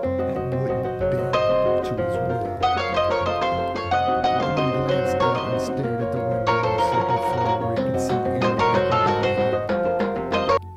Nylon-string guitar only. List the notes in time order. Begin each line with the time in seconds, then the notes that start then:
0.03 C4
0.18 F#4 C5 D#5
0.35 F#4 C5 D#5
0.52 C4
0.68 F#4 C5 D#5
0.84 F#4 C5 D#5
1.01 F#3
1.17 F#4 C5 D#5
1.33 F#4 C5 D#5
1.49 C4
1.65 F#4 C5 D#5
1.82 F#4 C5 D#5
1.98 F3
2.14 F4 A#4 C5
2.29 F4 A#4 C5
2.45 C3
2.60 F4 A#4 C5
2.76 F4 A#4 C5
2.92 F3
3.08 F4 A4 C5
3.26 F4 A4 C5
3.41 C3
3.57 F4 A4 C5
3.74 F4 A4 C5
3.92 C3
4.07 C4 D#4 F#4
4.23 C4 D#4 F#4
4.40 C3
4.56 C4 D#4 F#4
4.73 C4 D#4 F#4
4.89 F#3
5.05 C4 D#4 F#4
5.19 C4 D#4 F#4
5.36 C3
5.51 C4 D#4 F#4
5.67 C4 D#4 F#4
5.83 A#3
5.99 F4 A#4 C#5
6.16 F4 A#4 C#5
6.31 F3
6.48 F4 C#5
6.63 F4 A#4 C#5
6.79 F3
6.95 F4 A#4 C#5
7.12 F4 A#4 C#5
7.28 F3
7.43 F4 A#4 C#5
7.60 F4 A#4 C#5
7.77 C4
7.94 F#4 C5 D#5
8.10 F#4 C5 D#5
8.25 C4
8.41 F#4 C5 D#5
8.57 F#4 C5 D#5
8.74 F#3
8.90 F#4 C5 D#5
9.05 F#4 C5 D#5
9.21 C4
9.37 F#4 C5 D#5
9.52 F#4 C5 D#5
9.69 F3
9.84 F4 A#4 C5
9.99 F4 A#4 C5
10.16 C3
10.31 F4 A#4 C5
10.47 F4 A#4 C5